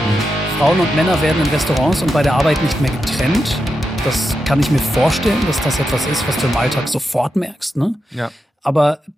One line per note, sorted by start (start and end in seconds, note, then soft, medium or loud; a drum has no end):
0.00 0.16 A#1 loud
0.00 0.17 A#2 medium
0.00 0.18 F3 medium
0.00 0.18 A#3 loud
0.18 0.62 G#1 medium
0.18 0.65 G#2 medium
0.18 0.65 D#3 loud
0.18 0.65 G#3 loud
0.18 snare medium
0.51 high tom medium
0.66 0.80 G1 medium
0.66 0.81 G2 medium
0.66 0.81 D3 medium
0.66 high tom medium
0.81 1.25 G#1 loud
0.81 1.28 G#2 loud
0.81 1.28 D#3 loud
0.81 1.28 G#3 loud
0.81 mid tom medium
1.14 floor tom medium
1.28 1.43 A#1 medium
1.28 1.44 A#2 medium
1.28 1.44 F3 loud
1.28 floor tom medium
1.44 1.74 D1 medium
1.44 1.75 D2 medium
1.44 1.76 A2 medium
1.44 1.76 D3 loud
1.44 kick medium
1.44 open hi-hat medium
1.61 kick medium
1.76 1.91 D1 medium
1.76 1.92 D2 medium
1.76 1.93 A2 medium
1.76 kick medium
1.92 2.07 D1 medium
1.92 2.08 D2 medium
1.92 2.08 A2 medium
1.92 kick medium
2.08 2.23 D1 medium
2.08 2.23 D2 medium
2.08 2.24 A2 medium
2.08 kick medium
2.08 snare loud
2.08 open hi-hat medium
2.24 2.39 D1 medium
2.24 2.40 D2 medium
2.24 2.40 A2 medium
2.24 kick medium
2.40 2.69 C2 medium
2.40 2.71 C3 medium
2.40 2.71 G3 medium
2.40 2.72 C4 medium
2.40 kick medium
2.56 kick medium
2.72 2.86 D1 medium
2.72 2.86 D2 medium
2.72 2.87 A2 medium
2.72 kick medium
2.72 open hi-hat medium
2.87 3.02 D1 medium
2.87 3.03 D2 medium
2.87 3.03 A2 medium
2.87 kick medium
3.03 3.18 D1 medium
3.03 3.18 D2 medium
3.03 3.20 A2 medium
3.03 kick medium
3.19 3.34 D1 medium
3.19 3.34 D2 medium
3.19 3.34 A2 loud
3.19 kick medium
3.35 3.50 D1 medium
3.35 3.49 D2 medium
3.35 3.50 A2 medium
3.35 kick medium
3.35 snare loud
3.35 open hi-hat medium
3.51 3.66 D1 medium
3.51 3.65 D2 medium
3.51 3.66 A2 medium
3.51 kick medium
3.66 3.82 D1 medium
3.66 3.81 D2 medium
3.66 3.82 A2 medium
3.66 kick medium
3.83 3.97 D1 medium
3.83 3.97 D2 medium
3.83 3.99 A2 medium
3.83 kick medium
3.98 4.13 D#1 medium
3.98 4.13 D#2 loud
3.98 4.14 A#2 loud
3.98 kick medium
3.98 open hi-hat medium
4.14 4.29 D1 medium
4.14 4.28 D2 medium
4.14 4.29 A2 medium
4.14 kick medium
4.29 4.45 D1 medium
4.29 4.45 D2 medium
4.29 4.45 A2 medium
4.29 kick medium
4.46 4.61 D1 medium
4.46 4.61 D2 medium
4.46 4.61 A2 medium
4.46 kick medium
4.62 4.77 D1 medium
4.62 4.77 D2 medium
4.62 4.77 A2 medium
4.62 kick medium
4.62 snare loud
4.62 open hi-hat medium
4.78 4.93 D1 medium
4.78 4.93 D2 medium
4.78 4.94 A2 medium
4.78 kick medium
4.93 5.24 F1 medium
4.93 5.24 F2 medium
4.93 5.25 C3 medium
4.93 5.25 F3 loud
4.93 kick medium
5.10 kick medium
5.25 5.56 F1 medium
5.25 5.56 F2 medium
5.25 5.57 C3 medium
5.25 5.57 F3 medium
5.25 kick medium
5.25 open hi-hat soft
5.42 kick medium
5.57 5.73 D#1 medium
5.57 5.72 D#2 medium
5.57 5.73 A#2 medium
5.57 kick medium
5.73 5.88 D1 medium
5.73 5.89 D2 medium
5.73 5.89 A2 medium
5.73 kick medium
5.90 6.05 F1 medium
5.90 6.05 F2 medium
5.90 6.05 C3 loud
5.90 kick medium
5.90 high tom medium
6.06 6.21 A1 medium
6.06 6.21 A2 medium
6.06 6.21 E3 medium
6.22 6.37 D1 medium
6.22 6.37 D2 medium
6.22 6.37 A2 medium
6.22 mid tom medium
6.38 6.53 F1 medium
6.38 6.53 F2 medium
6.38 6.53 C3 loud
6.38 snare medium
6.53 6.83 D1 medium
6.53 6.79 D2 medium
6.53 6.79 A2 loud
6.53 6.80 D3 loud
6.53 kick loud
6.53 crash medium